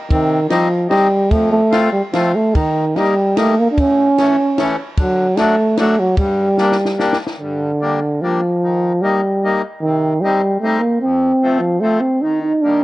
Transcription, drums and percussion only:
0.10 kick medium
0.10 ride soft
0.50 snare medium
0.50 ride soft
0.91 snare medium
0.91 ride soft
1.31 kick medium
1.31 ride soft
1.72 snare medium
1.72 ride soft
2.13 snare medium
2.13 ride soft
2.55 kick medium
2.55 ride soft
2.96 snare medium
2.96 ride soft
3.37 snare medium
3.37 ride medium
3.78 kick medium
3.78 ride soft
4.18 snare soft
4.18 ride soft
4.58 snare medium
4.58 ride soft
4.97 kick medium
4.97 ride soft
5.37 snare medium
5.37 ride soft
5.77 snare medium
5.77 ride soft
6.17 kick medium
6.17 ride soft
6.58 snare soft
6.72 snare soft
6.85 snare soft
6.99 snare medium
7.13 snare medium
7.27 snare medium

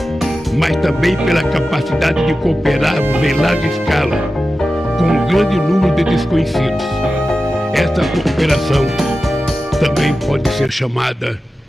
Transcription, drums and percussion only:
0.21 snare loud
0.21 closed hi-hat medium
0.21 tambourine medium
0.45 kick medium
0.45 closed hi-hat medium
8.01 snare medium
8.14 snare medium
8.25 snare medium
8.38 snare medium
8.50 kick loud
8.50 closed hi-hat medium
8.50 tambourine medium
8.73 kick medium
8.73 closed hi-hat medium
8.87 snare soft
8.98 snare loud
8.98 closed hi-hat medium
8.98 tambourine loud
9.23 kick loud
9.23 closed hi-hat medium
9.48 kick loud
9.48 closed hi-hat medium
9.48 tambourine medium
9.72 kick loud
9.72 closed hi-hat medium
9.96 snare loud
9.96 closed hi-hat loud
9.96 tambourine loud
10.21 closed hi-hat medium
10.45 kick loud
10.45 closed hi-hat medium
10.45 tambourine medium

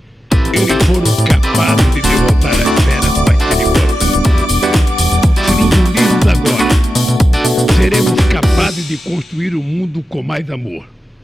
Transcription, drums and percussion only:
0.32 kick loud
0.32 closed hi-hat medium
0.32 shaker soft
0.45 closed hi-hat medium
0.45 shaker soft
0.56 open hi-hat loud
0.56 shaker medium
0.69 closed hi-hat soft
0.69 shaker soft
0.81 kick loud
0.81 snare loud
0.81 closed hi-hat medium
0.81 shaker soft
0.94 closed hi-hat medium
0.94 shaker soft
1.05 open hi-hat loud
1.05 shaker medium
1.19 closed hi-hat soft
1.19 shaker soft
1.30 kick loud
1.30 closed hi-hat medium
1.30 shaker soft
1.43 closed hi-hat medium
1.43 shaker soft
1.55 open hi-hat loud
1.55 shaker medium
1.68 shaker soft
1.79 kick loud
1.79 snare loud
1.79 closed hi-hat medium
1.79 shaker soft
1.92 closed hi-hat medium
1.92 shaker soft
2.04 open hi-hat loud
2.04 shaker medium
2.17 closed hi-hat soft
2.17 shaker soft
2.28 kick loud
2.28 closed hi-hat medium
2.28 shaker soft
2.42 closed hi-hat medium
2.42 shaker soft
2.52 snare medium
2.52 open hi-hat loud
2.52 shaker medium
2.66 closed hi-hat soft
2.66 shaker soft
2.77 kick loud
2.77 snare loud
2.77 closed hi-hat medium
2.77 shaker soft
2.91 closed hi-hat medium
2.91 shaker soft
3.02 open hi-hat loud
3.02 shaker medium
3.15 closed hi-hat soft
3.15 shaker soft
3.27 kick loud
3.27 closed hi-hat medium
3.27 shaker soft
3.40 closed hi-hat medium
3.40 shaker soft
3.51 open hi-hat loud
3.51 shaker medium
3.65 shaker soft
3.75 kick loud
3.75 snare loud
3.75 closed hi-hat medium
3.75 shaker soft
3.89 closed hi-hat medium
3.89 shaker soft
4.00 open hi-hat loud
4.00 shaker medium
4.13 closed hi-hat soft
4.13 shaker soft
4.24 kick loud
4.24 closed hi-hat medium
4.24 tambourine medium
4.24 shaker soft
4.38 closed hi-hat medium
4.38 shaker soft
4.49 open hi-hat loud
4.49 tambourine medium
4.49 shaker medium
4.63 closed hi-hat soft
4.63 tambourine soft
4.63 shaker soft
4.74 kick loud
4.74 snare loud
4.74 closed hi-hat medium
4.74 tambourine medium
4.74 shaker soft
4.87 closed hi-hat medium
4.87 shaker soft
4.98 open hi-hat loud
4.98 tambourine medium
4.98 shaker medium
5.12 closed hi-hat soft
5.12 tambourine soft
5.12 shaker soft
5.22 kick loud
5.22 closed hi-hat medium
5.22 tambourine medium
5.22 shaker soft
5.36 closed hi-hat soft
5.36 tambourine soft
5.36 shaker soft
5.48 open hi-hat loud
5.48 tambourine medium
5.48 shaker medium
5.61 tambourine soft
5.61 shaker soft
5.72 kick loud
5.72 snare loud
5.72 closed hi-hat medium
5.72 tambourine medium
5.72 shaker soft
5.86 closed hi-hat medium
5.86 tambourine soft
5.86 shaker soft
5.97 open hi-hat loud
5.97 tambourine loud
5.97 shaker medium
6.10 closed hi-hat soft
6.10 tambourine soft
6.10 shaker soft
6.22 kick loud
6.22 closed hi-hat medium
6.22 tambourine medium
6.22 shaker soft
6.35 closed hi-hat medium
6.35 shaker soft
6.46 snare medium
6.46 open hi-hat loud
6.46 tambourine medium
6.46 shaker medium
6.59 closed hi-hat soft
6.59 tambourine soft
6.59 shaker soft
6.70 kick loud
6.70 snare loud
6.70 closed hi-hat medium
6.70 shaker soft
6.84 closed hi-hat medium
6.84 shaker soft
6.95 open hi-hat loud
6.95 tambourine medium
6.95 shaker medium
7.08 closed hi-hat soft
7.08 tambourine soft
7.08 shaker soft
7.20 kick loud
7.20 closed hi-hat medium
7.20 tambourine medium
7.20 shaker soft
7.33 closed hi-hat soft
7.33 tambourine soft
7.33 shaker soft
7.45 open hi-hat loud
7.45 tambourine medium
7.45 shaker medium
7.58 tambourine soft
7.58 shaker soft
7.69 kick loud
7.69 snare loud
7.69 open hi-hat medium
7.69 tambourine medium
7.69 shaker soft
7.82 closed hi-hat medium
7.82 tambourine soft
7.82 shaker soft
7.94 open hi-hat loud
7.94 tambourine loud
7.94 shaker medium
8.07 closed hi-hat soft
8.07 shaker soft
8.18 kick loud
8.18 snare medium
8.43 kick loud
8.43 crash medium

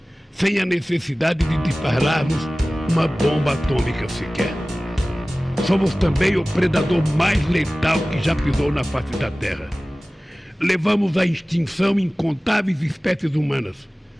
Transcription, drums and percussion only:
1.41 kick loud
1.41 closed hi-hat medium
1.71 closed hi-hat medium
2.00 snare loud
2.00 closed hi-hat medium
2.30 closed hi-hat medium
2.59 kick loud
2.59 closed hi-hat medium
2.89 closed hi-hat medium
3.20 snare loud
3.20 closed hi-hat medium
3.49 closed hi-hat medium
3.64 kick medium
3.79 kick medium
3.79 closed hi-hat medium
4.09 closed hi-hat medium
4.38 snare loud
4.38 closed hi-hat medium
4.69 closed hi-hat medium
4.98 kick loud
4.98 closed hi-hat medium
5.28 closed hi-hat soft
5.57 snare loud
5.57 closed hi-hat medium
5.86 closed hi-hat medium
6.01 kick medium
6.16 kick medium
6.16 closed hi-hat medium
6.46 closed hi-hat medium
6.76 snare loud
6.76 closed hi-hat medium
7.06 closed hi-hat medium
7.35 kick loud
7.35 closed hi-hat medium
7.65 closed hi-hat medium
7.94 snare loud
7.94 closed hi-hat medium
8.24 closed hi-hat medium
8.39 kick medium
8.54 kick medium
8.54 closed hi-hat medium
8.83 closed hi-hat medium
9.13 snare loud
9.13 closed hi-hat medium
9.42 closed hi-hat medium
9.72 kick loud
9.72 closed hi-hat medium
10.01 closed hi-hat medium
10.31 snare loud
10.31 closed hi-hat medium
10.61 closed hi-hat medium
10.76 kick medium

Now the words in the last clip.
sem a necessidade de dispararmos uma bomba atômica sequer. Somos também o predador mais letal que já pisou na face da Terra. Levamos à extinção incontáveis espécies humanas